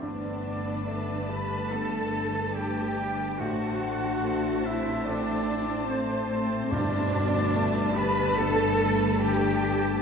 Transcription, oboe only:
\new Staff \with { instrumentName = "Oboe" } { \time 4/4 \key g \major \tempo 4 = 72 d''4. b''8 a''4 g''4 | fis''4. e''8 d''4 c''8 c''8 | d''4. b''8 a''8 r8 g''4 | }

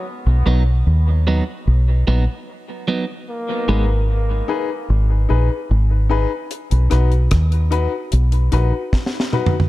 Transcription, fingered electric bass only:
\new Staff \with { instrumentName = "Fingered electric bass" } { \clef bass \time 4/4 \key b \major \tempo 4 = 74 r16 b,,16 b,,8 dis,8. r16 b,,8 ais,,16 r4 r16 | r8 gis,,4 r8 gis,,8 ais,,16 r16 gis,,8. r16 | r16 b,,16 b,,8 dis,8. r16 b,,8 ais,,16 r4 r16 | }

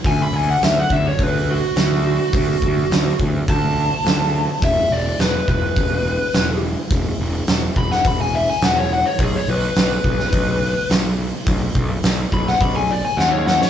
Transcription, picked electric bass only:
\new Staff \with { instrumentName = "Picked electric bass" } { \clef bass \time 4/4 \key e \mixolydian \tempo 4 = 105 d,8 d,8 d,8 d,8 d,4 d,4 | d,8 d,8 d,8 d,8 d,4 d,4 | e,,8 e,,8 e,,8 e,,8 e,,4 e,,4 | e,,8 e,,8 e,,8 e,,8 e,,4 e,,4 |
b,,8 b,,8 b,,8 b,,8 b,,4 b,,4 | b,,8 b,,8 b,,8 b,,8 b,,4 dis,4 | }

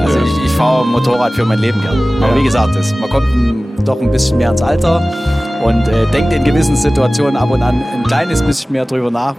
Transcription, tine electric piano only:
\new Staff \with { instrumentName = "Tine electric piano" } { \time 4/4 \key aes \major \tempo 4 = 112 << { r1 | r2. <ees' c''>16 <g' ees''>16 <ees' c''>16 bes'16~ | bes'16 r2. r8. | r1 | } \\ { <aes des' ees' bes'>4. r2 <aes c' g' a' bes'>8~ | <aes c' g' a' bes'>4 r2. | <aes ees' f' c''>4. r2 <aes ees' f' c''>8 | <aes d' f' bes'>4. r2 <aes d' f' bes'>8 | } >> }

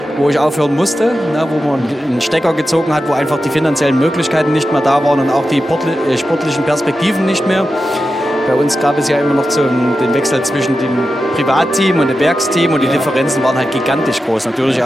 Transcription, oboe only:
\new Staff \with { instrumentName = "Oboe" } { \time 4/4 \key bes \major \tempo 4 = 119 f'4 f'2~ f'8 r8 | \key f \major c''4. a'8 bes'4 c''8 bes'8 | a'4 d''4 c''2 | f''4. d''8 ees''4 f''8 ees''8 |
d''8 r8 g''4 f''2 | \key g \minor d''4. bes'8 c''4 d''8 bes'8 | ees''4. c''8 d''4 ees''8 d''8 | }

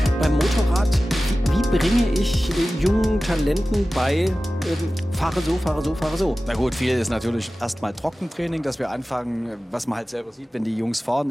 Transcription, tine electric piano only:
\new Staff \with { instrumentName = "Tine electric piano" } { \time 4/4 \key bes \dorian \tempo 4 = 171 <bes des' f' aes' c''>2. r4 | <bes des' f' aes' c''>2. r4 | <aes ees' f' g' c''>2. r4 | <aes ees' f' g' c''>2~ <aes ees' f' g' c''>8 <aes ees' f' g' c''>4. |
<a fes' ges' aes' des''>2. r4 | <a fes' ges' aes' des''>2. r4 | <bes d' ees' g' c''>2. r4 | <bes d' ees' g' c''>2~ <bes d' ees' g' c''>8 <bes d' ees' g' c''>4. | }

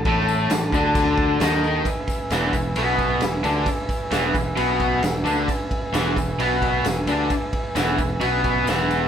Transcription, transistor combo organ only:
\new Staff \with { instrumentName = "Transistor combo organ" } { \time 4/4 \key e \mixolydian \tempo 4 = 132 << { r1 | r1 | r2 r8 fis''8 gis''8 b''8 | r1 |
r2 r8 e''8 gis''4 | } \\ { <a' a''>1 | <b' e'' gis''>1~ | <b' e'' gis''>1 | <b' e'' gis''>1~ |
<b' e'' gis''>1 | } >> }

